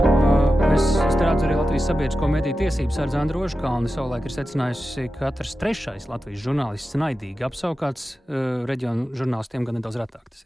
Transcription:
Already playing: ambient pad D#4
0.03 analog synth bass D#1, tine electric piano G3 A#3 C#4 D#4, synth bell D#4, ambient pad C#5 G5 A#5
0.60 tine electric piano G3 A#3 C#4 D#4
0.77 synth bell G4
0.95 tine electric piano G3 A#3
0.99 tine electric piano C#4 F4
1.50 analog synth bass D#1, synth bell A#4
2.23 analog synth bass A#1, synth bell C#5
2.60 analog synth bass A#1
2.81 analog synth bass C#2
2.95 analog synth bass F1, tine electric piano F3 G#3 C4 D#4, synth bell D#4, ambient pad D#4 C5 F5 G#5
3.52 tine electric piano F3 G#3 C4 D#4
3.70 synth bell F4
3.89 tine electric piano F3 G#3 C4 D#4
4.43 synth bell G#4
4.61 tine electric piano F3 G#3 C4 D#4
4.79 analog synth bass D#1
5.16 analog synth bass C2, synth bell C5
5.52 analog synth bass F1
5.87 analog synth bass D#1, tine electric piano G3 A#3 C#4 D#4, synth bell D#4, ambient pad C#5 G5 A#5
6.44 tine electric piano G3 A#3 C#4 D#4
6.62 synth bell G4
6.80 tine electric piano G3 A#3
6.84 tine electric piano C#4 F4
7.35 analog synth bass D#1, synth bell A#4
8.09 synth bell C#5

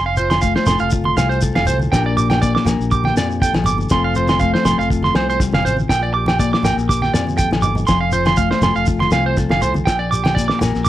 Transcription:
Already playing: fingered electric bass F1
0.06 clean electric guitar F5
0.17 clean electric guitar F4 C5, shekere
0.30 clean electric guitar C6, snare, high conga, low agogo, shekere
0.42 clean electric guitar A3 F5, kick, shekere
0.56 clean electric guitar C5, snare
0.66 fingered electric bass F1, clean electric guitar A4 C6, snare, low conga, low agogo, shekere
0.79 fingered electric bass F1, clean electric guitar F5, shekere
0.90 clean electric guitar F4, kick, shekere
1.04 clean electric guitar C6, high conga
1.17 fingered electric bass C2, clean electric guitar C3 F5, snare, low agogo, shekere
1.29 clean electric guitar C5, shekere
1.41 clean electric guitar A4, kick, shekere
1.55 fingered electric bass F1, clean electric guitar F5, snare, high conga, low agogo
1.65 fingered electric bass C2, clean electric guitar C5, low conga, shekere
1.79 high conga, shekere
1.92 fingered electric bass A#1, clean electric guitar A#2 A#3 D4 G4 A#4 G5, kick, snare, low agogo, shekere
2.06 clean electric guitar D5
2.16 clean electric guitar G4 D6, shekere
2.30 clean electric guitar G5, snare, high conga, low agogo, shekere
2.42 clean electric guitar A#3 D5, kick, shekere
2.55 clean electric guitar D6, snare
2.65 fingered electric bass A#1, clean electric guitar A#4, muted clean electric guitar stroke, snare, low conga, low agogo, shekere
2.80 fingered electric bass A#1, shekere
2.91 clean electric guitar G4 D6, kick, shekere
3.04 clean electric guitar G5, snare, high conga
3.17 fingered electric bass F2, clean electric guitar F3 D5, snare, low agogo, shekere
3.31 shekere
3.42 clean electric guitar A4 G5, kick, shekere
3.54 fingered electric bass A#1, snare, high conga, low agogo
3.64 fingered electric bass G1, clean electric guitar D6, low conga, shekere
3.78 high conga, shekere
3.89 fingered electric bass F1, clean electric guitar F3 A3 C4 F4 C6, kick, snare, low agogo, shekere
3.94 clean electric guitar A4
4.04 clean electric guitar F5
4.15 clean electric guitar F4 C5, shekere
4.28 clean electric guitar C6, snare, high conga, low agogo, shekere
4.40 clean electric guitar A3 F5, kick, shekere
4.54 clean electric guitar C5, snare
4.65 fingered electric bass F1, clean electric guitar A4 C6, snare, low conga, low agogo, shekere
4.79 fingered electric bass F1, clean electric guitar F5, shekere
4.90 clean electric guitar F4, kick, shekere
5.02 clean electric guitar C6, snare, high conga
5.15 fingered electric bass C2, clean electric guitar C3 C5, snare, low agogo
5.30 clean electric guitar C5, shekere
5.40 clean electric guitar G3, kick, snare, shekere
5.53 fingered electric bass F1, clean electric guitar F5, snare, high conga, low agogo
5.62 fingered electric bass A1, clean electric guitar C5, muted clean electric guitar stroke, low conga
5.67 shekere
5.77 high conga, shekere
5.89 fingered electric bass A#1, clean electric guitar A#2 G5, kick, snare, low agogo, shekere
6.03 clean electric guitar D5
6.14 clean electric guitar G4 D6
6.26 clean electric guitar G5, snare, high conga, low agogo, shekere
6.39 clean electric guitar A#3 D5, kick, shekere
6.53 clean electric guitar D6, snare
6.63 fingered electric bass A#1, clean electric guitar A#4 G5, snare, low conga, low agogo, shekere
6.77 fingered electric bass A#1, shekere
6.89 clean electric guitar G4 D6, kick, shekere
7.02 clean electric guitar G5, snare, high conga
7.13 fingered electric bass F2, clean electric guitar F3 D5, snare, low agogo, shekere
7.27 high conga, shekere
7.37 clean electric guitar A4 G5, kick, high conga, shekere
7.51 fingered electric bass A#1, snare, high conga, low agogo
7.62 fingered electric bass G1, clean electric guitar D6, low conga, shekere
7.75 low conga, shekere
7.87 fingered electric bass F1, clean electric guitar F3 C6, kick, snare, low agogo, shekere
8.01 clean electric guitar F5
8.12 clean electric guitar F4 C5, shekere
8.25 clean electric guitar C6, snare, high conga, low agogo, shekere
8.37 clean electric guitar A3 F5, kick, shekere
8.51 clean electric guitar C5, snare
8.62 fingered electric bass F1, clean electric guitar A4 C6, snare, low conga, low agogo, shekere
8.75 fingered electric bass F1, clean electric guitar F5, shekere
8.86 clean electric guitar F4, kick, shekere
9.00 clean electric guitar C6, snare, high conga
9.11 fingered electric bass C2, clean electric guitar C3 F5, snare, low agogo, shekere
9.26 clean electric guitar C5
9.37 clean electric guitar A4, kick, snare, shekere
9.49 fingered electric bass F1, clean electric guitar F5, snare, high conga, low agogo
9.62 fingered electric bass C2, clean electric guitar C5, shekere
9.74 high conga, shekere
9.85 fingered electric bass A#1, clean electric guitar A#2 G5, kick, snare, low agogo, shekere
9.99 clean electric guitar D5
10.11 clean electric guitar G4 D6, shekere
10.24 clean electric guitar G5, snare, high conga, low agogo, shekere
10.35 clean electric guitar A#3 D5, kick, shekere
10.48 clean electric guitar D6, snare
10.59 fingered electric bass A#1, muted clean electric guitar stroke, snare, low conga, low agogo, shekere
10.64 clean electric guitar A#4
10.75 fingered electric bass A#1, snare, shekere
10.85 clean electric guitar D6, shekere

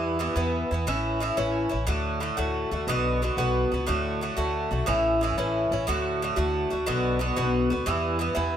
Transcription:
Already playing: upright bass E2, bouzouki G2 E3 B3 E4
0.19 bouzouki G2 E3 B3 E4
0.36 upright bass E2, bouzouki G2 E3 B3 E4
0.71 upright bass E2, bouzouki E3 B3 E4
0.86 upright bass A1, bouzouki A2 E3 C#4 E4
1.20 bouzouki A2 E3 C#4 E4
1.37 upright bass A1, bouzouki A2 E3 C#4 E4
1.69 upright bass A1, bouzouki E3 C#4 E4
1.87 upright bass D2, bouzouki A2 D3 A3 F#4
2.20 bouzouki A2 D3 A3 F#4
2.37 upright bass D2, bouzouki A2 D3 A3 F#4
2.71 upright bass D2, bouzouki D3 A3 F#4
2.87 upright bass B1, bouzouki B2 D3 B3 F#4
3.22 bouzouki B2 D3 B3 F#4
3.37 upright bass B1, bouzouki B2 D3 B3 F#4
3.72 upright bass C#2, bouzouki D3 B3 F#4
3.87 upright bass D2, bouzouki A2 D3 A3 F#4
4.21 bouzouki A2 D3 A3 F#4
4.37 upright bass D2, bouzouki A2 D3 A3 F#4
4.71 upright bass B1, bouzouki D3 A3 F#4
4.86 upright bass A1, bouzouki A2 E3 C#4 E4
5.21 bouzouki A2 E3 C#4 E4
5.38 upright bass A1, bouzouki A2 E3 C#4 E4
5.71 upright bass A1, bouzouki E3 C#4 E4
5.87 upright bass D2, bouzouki A2 D3 A3 F#4
6.22 bouzouki A2 D3 A3 F#4
6.36 upright bass D2, bouzouki A2 D3 A3 F#4
6.70 upright bass D2, bouzouki D3 A3 F#4
6.86 upright bass B1, bouzouki B2 D3 B3 F#4
7.19 bouzouki B2 D3 B3 F#4
7.36 upright bass B1, bouzouki B2 D3 B3 F#4
7.70 upright bass D2, bouzouki D3 B3 F#4
7.86 upright bass E2, bouzouki G2 E3 B3 E4
8.19 bouzouki G2 E3 B3 E4
8.35 upright bass E2, bouzouki G2 E3 B3 E4

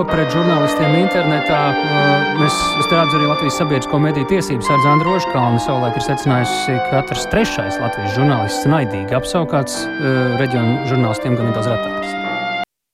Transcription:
Already playing: grand piano G3 D4 D#4 G4 A#4
0.08 grand piano G1, violin D#5
0.27 grand piano D4
0.47 grand piano A#4
0.65 grand piano D4
0.82 grand piano C4, violin F5
1.03 grand piano D4
1.22 grand piano G4
1.40 grand piano D4
1.54 grand piano G4, violin G5
1.77 grand piano A#4
1.97 grand piano G3
2.20 grand piano A#4
2.38 grand piano A#1, violin D6
2.60 grand piano D4
2.79 grand piano A#4
2.98 grand piano D4
3.16 grand piano C4
3.34 grand piano D4
3.53 grand piano G4
3.72 grand piano D4
3.90 grand piano G4
4.11 grand piano A#4
4.29 grand piano G3
4.50 grand piano A#4
4.65 grand piano G#1, violin C6
4.89 grand piano F4
5.06 grand piano C5, violin A#5
5.27 grand piano F4
5.37 violin A#5
5.44 grand piano D#4, violin G#5
5.66 grand piano F4
5.86 grand piano G#4
6.06 grand piano F4
6.27 grand piano G#1, violin F#5
6.48 grand piano F#4
6.71 grand piano C5
6.92 grand piano F#4
7.13 grand piano G1, violin G5
7.37 grand piano D4
7.59 grand piano D5
7.81 grand piano D4
8.04 grand piano C4
8.26 grand piano D4
8.48 grand piano B4
8.69 grand piano D4
8.92 grand piano B4
9.11 grand piano D5
9.33 grand piano B3
9.53 grand piano D5
9.74 grand piano C2, violin G5
10.17 grand piano C5
10.55 grand piano D#4, violin F5
10.99 grand piano C5
11.19 violin D5
11.40 grand piano G3, violin D#5
11.82 grand piano G2
12.02 violin F5
12.24 grand piano B1

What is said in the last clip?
pret žurnālistiem internetā? Uh, mēs, es te redzu arī Latvijas sabiedrisko mediju tiesības ar Zandru Rožkalni savulaik ir secinājusi, ka katrs trešais Latvijas žurnālists naidīgi apsaukāts, uh, reģionu žurnālistiem gan nedaudz retāk tas ir.